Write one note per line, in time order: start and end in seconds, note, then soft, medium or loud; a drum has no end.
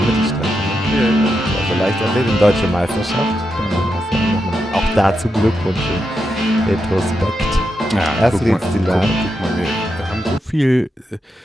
0.01 0.21 D2 loud
0.01 0.22 D3 medium
0.01 0.23 A3 loud
0.01 0.23 D4 loud
0.01 kick loud
0.01 ride loud
0.01 tambourine medium
0.21 0.42 D2 medium
0.21 0.40 D3 medium
0.21 0.40 A3 medium
0.21 ride medium
0.21 tambourine medium
0.42 0.81 G2 medium
0.42 0.84 G3 loud
0.42 0.84 D4 loud
0.42 0.85 G4 loud
0.42 snare loud
0.42 ride loud
0.42 tambourine medium
0.64 ride medium
0.64 tambourine medium
0.84 1.22 D2 loud
0.84 1.25 D3 loud
0.84 1.26 A3 loud
0.84 1.26 D4 loud
0.84 kick loud
0.84 ride loud
0.84 tambourine soft
1.05 ride medium
1.05 tambourine soft
1.25 1.45 C2 medium
1.25 1.45 C3 loud
1.25 1.44 G3 loud
1.25 1.46 C4 loud
1.25 snare loud
1.25 ride loud
1.25 tambourine medium
1.45 2.24 G2 loud
1.45 2.27 G3 medium
1.45 2.27 D4 medium
1.45 2.27 G4 loud
1.45 kick loud
1.45 ride medium
1.45 tambourine medium
1.67 ride medium
1.67 tambourine medium
1.87 ride medium
1.87 tambourine medium
2.06 snare loud
2.06 ride medium
2.06 tambourine medium
2.27 2.47 C3 medium
2.27 2.48 C4 medium
2.27 2.48 G4 medium
2.27 2.49 C5 medium
2.27 kick loud
2.27 ride medium
2.27 tambourine medium
2.48 2.73 A1 loud
2.48 2.65 A2 medium
2.48 2.65 E3 medium
2.48 2.65 A3 loud
2.48 kick loud
2.48 crash loud
2.48 tambourine medium
2.68 ride medium
2.68 tambourine medium
2.89 3.13 D2 medium
2.89 3.09 G4 medium
2.89 snare loud
2.89 ride loud
2.89 tambourine medium
3.08 3.26 A2 medium
3.08 3.26 E3 loud
3.08 3.26 A3 loud
3.08 ride medium
3.08 tambourine medium
3.13 3.51 A4 medium
3.30 3.54 E2 medium
3.30 ride medium
3.51 3.91 C5 medium
3.51 ride medium
3.70 3.95 F2 loud
3.70 snare loud
3.70 ride medium
3.70 tambourine medium
3.91 5.11 A4 loud
3.91 ride medium
3.91 tambourine soft
4.12 4.36 A1 medium
4.12 4.29 A2 medium
4.12 4.29 E3 medium
4.12 4.29 A3 loud
4.12 kick loud
4.12 ride medium
4.12 tambourine medium
4.32 ride medium
4.32 tambourine medium
4.52 4.78 D2 medium
4.52 snare loud
4.52 ride medium
4.52 tambourine medium
4.73 4.90 A2 medium
4.73 4.91 E3 medium
4.73 4.91 A3 loud
4.73 ride medium
4.73 tambourine medium
4.93 5.18 E2 loud
4.93 ride medium
5.14 ride medium
5.14 tambourine medium
5.34 5.60 F2 medium
5.34 5.56 A4 medium
5.34 5.56 D5 medium
5.34 snare loud
5.34 ride medium
5.34 tambourine medium
5.55 ride medium
5.55 tambourine soft
5.60 5.77 A4 medium
5.60 5.78 D5 medium
5.75 6.00 A1 loud
5.75 5.93 A2 loud
5.75 5.94 E3 loud
5.75 5.94 A3 loud
5.75 5.96 A4 medium
5.75 kick loud
5.75 ride loud
5.75 tambourine medium
5.80 5.98 D5 medium
5.96 ride medium
5.96 tambourine medium
6.01 6.18 G4 medium
6.01 6.19 C5 medium
6.17 6.41 D2 medium
6.17 6.38 G4 medium
6.17 snare loud
6.17 ride loud
6.17 tambourine medium
6.21 6.38 C5 medium
6.37 6.53 A2 medium
6.37 6.54 E3 medium
6.37 6.54 A3 loud
6.37 6.57 G4 medium
6.37 6.58 C5 medium
6.37 ride medium
6.37 tambourine medium
6.58 6.82 E2 medium
6.58 6.77 E4 medium
6.58 6.79 A4 loud
6.58 ride loud
6.78 6.98 E4 medium
6.78 6.99 A4 loud
6.78 ride medium
6.78 tambourine medium
6.98 7.23 F2 loud
6.98 7.19 E4 medium
6.98 snare loud
6.98 ride loud
6.98 tambourine medium
7.02 7.20 A4 medium
7.20 7.99 C5 medium
7.20 ride medium
7.20 tambourine soft
7.39 7.64 A1 loud
7.39 7.56 A2 medium
7.39 7.57 E3 medium
7.39 7.57 A3 loud
7.39 kick loud
7.39 ride medium
7.39 tambourine medium
7.60 ride medium
7.60 tambourine medium
7.80 8.05 D2 medium
7.80 snare loud
7.80 ride loud
7.80 tambourine medium
8.00 8.17 A2 medium
8.00 8.17 E3 loud
8.00 8.18 A3 medium
8.00 ride medium
8.00 tambourine medium
8.20 8.46 E2 medium
8.20 ride medium
8.20 tambourine soft
8.41 ride medium
8.41 tambourine medium
8.62 8.87 F2 medium
8.62 snare loud
8.62 ride medium
8.62 tambourine medium
8.83 9.04 G5 loud
8.83 ride medium
9.03 9.27 A1 medium
9.03 9.19 A2 medium
9.03 9.20 E3 loud
9.03 9.20 A3 medium
9.03 9.25 A5 loud
9.03 kick loud
9.03 tambourine medium
9.03 crash loud
9.23 ride medium
9.23 tambourine medium
9.28 9.46 G5 loud
9.43 9.69 D2 medium
9.43 snare loud
9.43 ride medium
9.43 tambourine medium
9.49 9.66 G5 medium
9.64 9.81 A2 medium
9.64 9.82 E3 medium
9.64 9.82 A3 medium
9.64 ride medium
9.64 tambourine medium
9.70 9.87 A5 loud
9.85 10.10 E2 medium
9.85 ride loud
9.91 10.08 G5 medium
10.05 ride medium
10.05 tambourine medium
10.10 10.38 E5 loud
10.25 10.38 F2 loud
10.25 snare loud
10.25 ride medium
10.25 tambourine loud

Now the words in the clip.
Mittelstrecke, ne? ja, ja. Also Leichtathletin, Deutsche Meisterschaft, darf Mhm. man auch sagen. Nochmal, auch dazu Glückwunsch im Retrospekt. Ja, guck mal, Athletes guck, guck mal wir, wir haben so viel, äh,